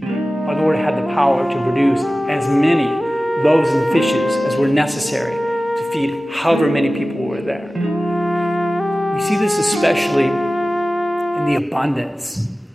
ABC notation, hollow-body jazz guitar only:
X:1
M:4/4
L:1/8
Q:"Swing" 1/4=62
K:Cphr
V:1 name="Hollow-body jazz guitar"
[C,G,B,E]8 | [C,^G,B,=E]4- [C,G,B,E] [G,B,E]3 | [F,A,E]4 [A,EG]4 |]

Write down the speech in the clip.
Our Lord had the power to produce as many loaves and fishes as were necessary to feed however many people were there. We see this especially in the abundance